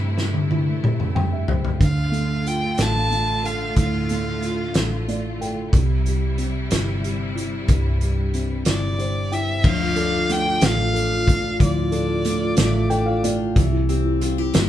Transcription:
Already playing: G2 C3 G3 A3 E4 G4
0.18 G3, snare
0.34 high tom
0.51 E4, high tom
0.84 G4, mid tom
1.00 mid tom
1.15 G3 G5, mid tom
1.32 E5
1.48 G4 C5, floor tom
1.65 floor tom
1.79 D2 D3 A3 F4 F5, kick, closed hi-hat
2.12 A3, closed hi-hat
2.45 F4 G5, closed hi-hat
2.78 A1 A4 A5, snare, closed hi-hat
3.11 A3, closed hi-hat
3.44 A4 F5, closed hi-hat
3.76 D2 A2 F5, kick, closed hi-hat
4.09 A3, closed hi-hat
4.42 F4, closed hi-hat
4.74 A1 A4, snare, closed hi-hat
5.08 A3 D5, closed hi-hat
5.41 A4 G5, closed hi-hat
5.72 C2 C3 G3 E4, kick, closed hi-hat
6.06 G3, closed hi-hat
6.38 C4, closed hi-hat
6.71 G1 E4, snare, closed hi-hat
7.03 G3, closed hi-hat
7.35 E4, closed hi-hat
7.68 C2 G2, kick, closed hi-hat
8.01 G3, closed hi-hat
8.34 C4, closed hi-hat
8.65 G1 E4 D5, snare, closed hi-hat
8.98 G3 C5, closed hi-hat
9.32 E4 E5 G5, closed hi-hat
9.63 D2 D3 F3 F5, kick, crash
9.80 F4
9.96 D4 A4, closed hi-hat
10.11 F4
10.29 A3 F4 G5, closed hi-hat
10.45 F4
10.61 A1 A3 F5, snare, closed hi-hat
10.77 F4
10.94 D4 A4, closed hi-hat
11.12 F4
11.27 A3 F4, kick, closed hi-hat
11.45 F4
11.59 D2 A2 F3 D5, kick, closed hi-hat
11.77 F4
11.92 D4 A4, closed hi-hat
12.07 F4
12.25 A3 F4, closed hi-hat
12.40 F4
12.57 A1 A3, snare, closed hi-hat
12.73 F4
12.89 D4 A4 G5, closed hi-hat
13.06 F4 F5
13.23 A3 F4 D5, closed hi-hat
13.40 F4
13.55 C2 C3 E3, kick, closed hi-hat
13.72 E4
13.89 C4 G4, closed hi-hat
14.05 E4
14.21 G3 F4, closed hi-hat
14.38 E4 G4
14.54 G1 G3 A#3, snare, closed hi-hat

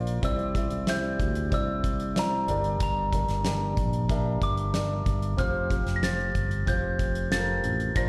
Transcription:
Already playing: A#1 F4 A#4 C5 D5 F5
0.07 closed hi-hat
0.22 C2 C3 E4 G4 C5 D5 E6, kick, closed hi-hat
0.39 closed hi-hat
0.55 E4 G4 C5 E5, kick, closed hi-hat
0.70 C2, closed hi-hat
0.87 E4 G4 C5 E5 G6, snare, closed hi-hat
1.04 closed hi-hat
1.20 D2, kick, closed hi-hat
1.35 closed hi-hat
1.51 C2 E4 G4 C5 D5 E6, kick, closed hi-hat
1.84 kick, closed hi-hat
2.00 closed hi-hat
2.15 E4 G4 C5 D5, snare, closed hi-hat
2.19 A#5
2.47 G1 G2 D4 G4 A#4 D5, closed hi-hat
2.64 closed hi-hat
2.80 G1 A#5, kick, closed hi-hat
3.12 D4 G4 A#4 D5, kick, closed hi-hat
3.28 G1, snare, closed hi-hat
3.44 D4 G4 A#4 D5, snare, closed hi-hat
3.77 A#1, kick, closed hi-hat
3.93 closed hi-hat
4.09 D4 G4 A#4 E5, kick, closed hi-hat
4.41 G1 D6, kick, closed hi-hat
4.57 closed hi-hat
4.73 D4 G4 A#4 D5, snare, closed hi-hat
5.06 G1, kick, closed hi-hat
5.22 closed hi-hat
5.37 F1 C4 F4 G4 C5 F6, kick, closed hi-hat
5.70 C4 F4 G4 C5, kick, closed hi-hat
5.86 F1, snare, closed hi-hat
5.96 A#6
6.02 C4 F4 G4 C5 A6, snare, closed hi-hat
6.20 closed hi-hat
6.35 G1, kick, closed hi-hat
6.51 closed hi-hat
6.66 F1 C4 F4 G4 C5 G6, kick, closed hi-hat
6.99 kick, closed hi-hat
7.15 closed hi-hat
7.31 C4 F4 G4 A4 A6, snare, closed hi-hat
7.39 A#4
7.64 A1, closed hi-hat
7.80 closed hi-hat
7.95 A#1 A#2 D4 F4 A#4 C5 A#6, kick, closed hi-hat

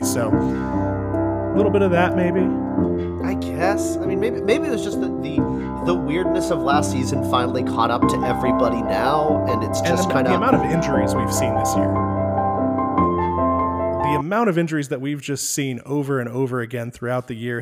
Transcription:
Already playing: C2 G2 C4 E4
0.33 C2
0.73 G2
1.14 E4
1.54 G2
1.95 E4
2.38 C4
2.78 F2
3.20 C4
3.62 E4
4.05 C3
4.48 E4
4.93 C4
5.37 C2
5.82 C4
6.25 E4
6.72 G2
7.15 E4
7.58 C4
8.02 C2 C6
8.22 G5
8.43 C4 E5
8.66 C6
8.86 E5
9.06 G5
9.28 G2 E5
9.49 C6
9.71 E5
9.91 G5
10.11 C4 E5
10.31 C6
10.52 C2 G5
10.73 E5
10.94 G2 C5
11.16 C6
11.36 E5
11.56 G5
11.75 G2 E5
11.96 C6
12.17 E5
12.37 G5
12.57 C4 E5
12.78 C6
12.98 F2 C6
13.18 A5
13.38 C4 E5
13.59 C6
13.79 E5
14.00 A5

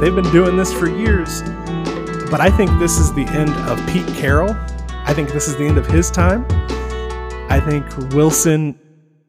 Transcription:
Already playing: B1 F#3 A3 B3 D4 E4 A4 E5 D6
0.05 F#3 F#4 F#5, closed hi-hat
0.25 F#3 A3 A4, snare, clap, closed hi-hat
0.46 F#3 F#4 F#5, closed hi-hat
0.65 A3 A4, closed hi-hat
0.71 closed hi-hat
0.76 cross-stick, closed hi-hat
0.81 closed hi-hat
0.86 A3 B3 B4, closed hi-hat
1.06 A1 E3 A3 E4 G4 E5 A5, kick, closed hi-hat
1.26 closed hi-hat
1.46 G3, closed hi-hat
1.66 E3 F#4 F#5 G5, closed hi-hat
1.86 E3 A3 A4, snare, clap, closed hi-hat
1.96 cross-stick
2.07 E3 E4 E5, closed hi-hat
2.13 closed hi-hat
2.20 closed hi-hat
2.27 F#4 F#5, closed hi-hat
2.32 closed hi-hat
2.37 closed hi-hat
2.42 closed hi-hat
2.47 A1 G3 G4 G5 A5, kick, closed hi-hat
2.67 E1 E3 B3 G4 G5 B5, kick, closed hi-hat
2.87 B1, closed hi-hat
2.92 closed hi-hat
2.97 E1, kick, closed hi-hat
3.02 closed hi-hat
3.07 G3 G5, closed hi-hat
3.27 E3 E4 E5, closed hi-hat
3.47 E3 G4 G5, snare, closed hi-hat
3.58 snare
3.67 E3 E4 E5, snare, closed hi-hat
3.78 snare
3.88 B3 B4, snare, closed hi-hat
3.98 snare
4.08 G3, snare, open hi-hat
4.18 snare
4.28 B1 E4 E5, kick, closed hi-hat
4.48 closed hi-hat
4.68 closed hi-hat
4.78 closed hi-hat
4.89 F#4 F#5, closed hi-hat
5.08 A3 A4, snare, clap, closed hi-hat
5.29 E4 E5, closed hi-hat
5.48 F#4 F#5, closed hi-hat
5.69 B1 A3 A4, kick
5.89 B1 A3 A4, kick, closed hi-hat
6.19 B1, kick
6.30 closed hi-hat
6.50 B1 F#4 F#5, kick, closed hi-hat
6.69 A3 A4, snare, clap, closed hi-hat
6.90 F#4 F#5, closed hi-hat
7.09 A3 A4, closed hi-hat
7.30 B3 B4, closed hi-hat
7.50 A1 E4 E5, kick, closed hi-hat
7.70 closed hi-hat
7.91 closed hi-hat
8.01 closed hi-hat
8.11 F#4 F#5, closed hi-hat
8.30 A3 A4, snare, clap, closed hi-hat

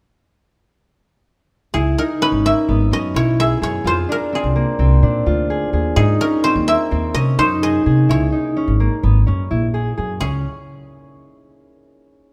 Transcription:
1.74 C#2 E4 G#4
1.98 D#4 A#4
2.21 C#4 B4
2.32 G#1
2.46 A#3 E5
2.69 G#1 B3
2.91 F#2 C#4 D#5
3.14 B1 E4 C#5
3.39 G#4 E5
3.62 F#2 G#4 C#5
3.84 F2 F4 C5
4.09 D4 A#4
4.32 C4 G#4
4.44 C2
4.56 A#3
4.79 C2 C4
5.03 A#2 D4
5.26 D2 F4
5.50 G#4
5.73 D#2 G#4
5.96 G#2 D#4 G#4
6.21 C#4 A#4
6.44 C4 C5
6.56 D#2
6.68 A#3 E5
6.91 D#2 C4
7.14 C3 C#4 D#5
7.38 F#2 D#4 C5
7.62 G#4 D#5
7.86 C3 G#4
8.09 C#2 E4 C#5
8.32 D#4
8.57 C#4
8.68 G#1
8.80 A#3
9.03 G#1 B3
9.27 F#2 C#4
9.51 A#1 E4
9.74 G#4
9.97 F#2 G#4
10.21 C#2 C#4 G#4

